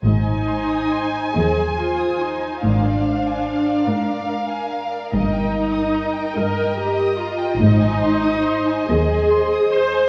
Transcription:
<<
  \new Staff \with { instrumentName = "Violin section" } { \time 6/8 \key aes \major \tempo 4. = 48 << { ees''16 aes''16 c'''16 ees'''16 c'''16 aes''16 ees''16 aes''16 c'''16 ees'''16 c'''16 aes''16 | bes'16 d''16 f''16 aes''16 f''16 d''16 bes'16 d''16 f''16 aes''16 f''16 d''16 | ees''16 g''16 bes''16 ees'''16 bes''16 g''16 ees''16 g''16 bes''16 ees'''16 bes''16 g''16 | ees''16 aes''16 c'''16 ees'''16 c'''16 aes''16 ees''16 aes''16 c'''16 ees'''16 c'''16 aes''16 | } \\ { c''2.~ | c''4. bes'4.~ | bes'2. | c''2. | } >> }
  \new Staff \with { instrumentName = "Violin section" } { \time 6/8 \key aes \major aes''2. | f''2. | ees''2.~ | ees''2. | }
  \new Staff \with { instrumentName = "Viola section" } { \time 6/8 \key aes \major ees'4. aes'8 f'8 ees'8 | d'2~ d'8 r8 | ees'4. bes'8 g'8 f'8 | ees'4. aes'4 c''8 | }
  \new Staff \with { instrumentName = "Cello section" } { \clef bass \time 6/8 \key aes \major aes,4. ees,4. | aes,4. aes,4. | g,4. g,4. | aes,4. ees,4. | }
  \new Staff \with { instrumentName = "Double bass section" } { \clef bass \time 6/8 \key aes \major aes,,4 r2 | aes,,4 r2 | g,,4 r2 | aes,,4 r2 | }
>>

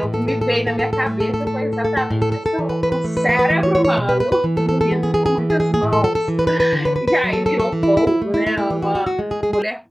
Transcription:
\new Staff \with { instrumentName = "Nylon-string guitar" } { \time 2/4 \key e \mixolydian \tempo 4 = 62 << { r32 a'32 a'32 a'32 r32 a'32 a'32 a'32 r32 a'32 a'32 a'32 r32 a'32 a'32 a'32 | r32 a'32 r32 a'32 r32 b'32 b'32 b'32 r32 b'32 b'32 b'32 r32 cis''32 cis''32 cis''32 | r32 b'32 b'32 b'32 r32 a'32 a'32 a'32 r32 gis'32 gis'32 gis'32 r32 gis'32 gis'32 gis'32 | r32 a'32 a'32 a'32 r32 b'32 b'32 b'32 r32 b'32 b'32 b'32 r32 a'32 a'32 a'32 |
r32 e'32 e'32 e'32 r32 e'32 e'32 e'32 r32 fis'32 fis'32 fis'32 r32 gis'32 gis'32 gis'32 | } \\ { a,4 a4 | a,16 r16 e8 a8 e8 | b,16 r16 e8 b8 e8 | a,16 r16 e8 d16 r16 fis8 |
e16 r16 a8 e16 r16 gis8 | } >> }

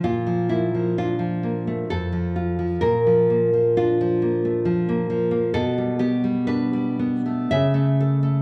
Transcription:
\new Staff \with { instrumentName = "Nylon-string guitar" } { \time 3/4 \key bes \lydian \tempo 4 = 65 << { f'8 e'8 f'4 a'4 | bes'4 f'8 r4. | \key g \lydian a'8 g'8 b'4 e''4 | } \\ { bes,16 f16 bes16 f16 d'16 f16 bes16 a16 f,16 f16 f'16 f16 | bes,16 f16 bes16 f16 d'16 f16 bes16 a16 f16 bes16 f16 bes16 | b,16 g16 b16 g16 d'16 g16 b16 a16 cis16 a16 a'16 a16 | } >> }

